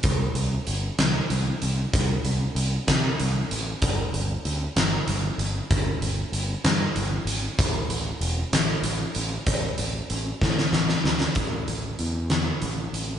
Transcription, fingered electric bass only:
X:1
M:6/8
L:1/8
Q:3/8=64
K:Am
V:1 name="Fingered electric bass" clef=bass
C,, C,, G,,, C,, C,, C,, | C,, C,, C,, C, C,, A,,, | G,,, G,,, D,, G,,, G,,, G,,, | G,,, G,,, G,,, G,, G,,, ^G,,, |
A,,, A,,, E,,, A,,, A,,, A,,, | A,,, A,,, A,,, A,, A,,, D,, | A,,, A,,, E,,2 A,,, A,,, |]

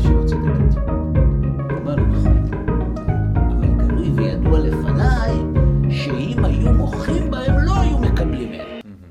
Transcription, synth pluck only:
X:1
M:4/4
L:1/16
Q:"Swing 16ths" 1/4=109
K:Ebdor
V:1 name="Synth pluck"
B2 z e z d e z c z2 d z4 | e2 z e z e g z f z2 e z4 | B2 z e z d e z c z2 d z4 | e2 z e z e g z f z2 e z2 e z |]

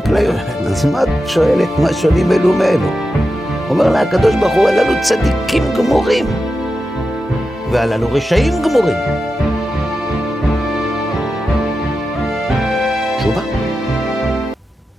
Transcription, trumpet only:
X:1
M:6/8
L:1/8
Q:3/8=58
K:Dm
V:1 name="Trumpet"
f3 d3 | d2 G d2 f | g3 e2 z | A3 c2 e |
f3 d3 | d2 G d2 f | g2 z e3 |]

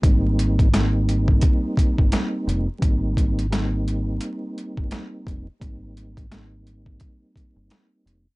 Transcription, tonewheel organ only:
X:1
M:4/4
L:1/16
Q:"Swing 16ths" 1/4=86
K:Ab
V:1 name="Tonewheel organ"
[G,B,CE]4 [G,B,CE]8- [G,B,CE]3 z | [G,B,CE]4 [G,B,CE]8- [G,B,CE]3 z | [G,B,CE]4 [G,B,CE]8- [G,B,CE]3 z |]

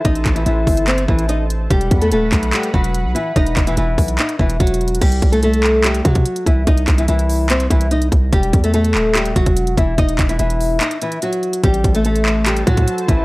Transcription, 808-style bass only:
X:1
M:4/4
L:1/16
Q:1/4=145
K:Em
V:1 name="808-style bass" clef=bass
A,,,2 A,,,2 A,,,2 G,,,4 A,,,6 | E,,,2 E,,2 ^D,,,2 B,,,2 z2 E,,,3 B,,, z2 | E,,,2 E,,,2 E,,,2 B,,,2 z2 E,,,2 E,,,4 | C,,2 C,,8 C,2 z2 C,,2 |
C,,2 C,,2 C,,6 C,,4 C,,2 | E,,,2 E,,4 ^D,,,4 E,,, E,,,3 E,,,2 | E,,,2 E,,,2 E,,,4 z8 | A,,,2 A,,,8 A,,2 z2 A,,,2 |]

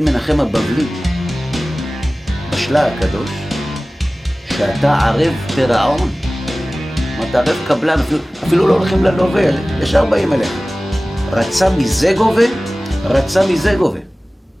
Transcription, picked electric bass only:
X:1
M:4/4
L:1/16
Q:1/4=122
K:Gmix
V:1 name="Picked electric bass" clef=bass
z4 _E,,2 ^F,,2 =F,,2 C,,2 E,,2 C,,2 | z2 G,,,4 _B,,,2 G,,,4 D,,2 z2 | z4 _B,,,2 ^C,,4 G,,,4 =C,,2 | z2 C,,4 _E,,2 C,,4 G,,2 z2 |
z4 _E,,2 ^F,,2 =F,,2 C,,2 E,,2 C,,2 | G,,, z G,,,2 z G,,4 G,,,4 B,,,2 z | G,,, z G,,,2 z G,,4 G,,,4 B,,, _B,,,2 |]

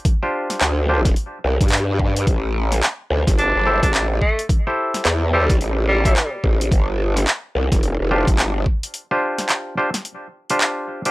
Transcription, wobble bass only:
X:1
M:4/4
L:1/16
Q:"Swing 16ths" 1/4=108
K:Gmix
V:1 name="Wobble bass" clef=bass
z4 D,,4 z2 C,, G,,4- G,, | A,,,4 z2 D,, G,,,2 G,,,2 A,,,3 z2 | z4 E,,4 A,,,4 z2 A,,,2 | G,,,4 z2 C,, F,,,2 F,,,2 G,,,3 z2 |
z16 |]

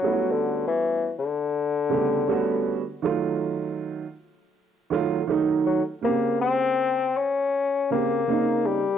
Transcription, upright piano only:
X:1
M:4/4
L:1/16
Q:"Swing 16ths" 1/4=80
K:Fm
V:1 name="Upright piano"
[G,=A,=B,^C=E^F]4- [G,A,B,CEF] z4 z [^C,G,A,B,G]2 [G,A,B,CF]2 z2 | [E,_G,=A,F]4- [E,G,A,F] z4 z [E,G,A,F]2 [E,G,A,E]2 z2 | [C,D,B,CG]4- [C,D,B,CG] z4 z [D,B,CG]2 [D,B,CE]2 z2 |]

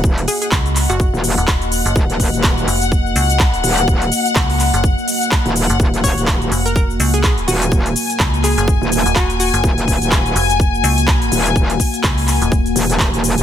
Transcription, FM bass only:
X:1
M:4/4
L:1/16
Q:"Swing 16ths" 1/4=125
K:Ebm
V:1 name="FM bass" clef=bass
z4 D,,3 G,,,2 z2 E,,,4 G,,, | z6 F,,,4 D,,4 z2 | z4 D,,3 G,,,2 z6 G,,, | z6 F,,,4 D,,4 z2 |
z4 D,,3 G,,,2 z2 E,,,4 G,,, | z6 F,,,4 D,,4 z2 | z4 D,,3 E,,,3 z6 |]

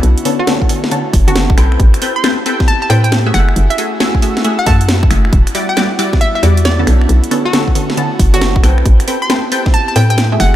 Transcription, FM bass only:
X:1
M:4/4
L:1/8
Q:"Swing 16ths" 1/4=136
K:Amix
V:1 name="FM bass" clef=bass
B,,, z4 F,,,2 B,,, | A,,, z4 A,,2 F,,, | F,,, z4 F,,2 F,,, | E,,, z4 E,,2 B,,, |
B,,, z4 F,,,2 B,,, | A,,, z4 A,,2 F,,, |]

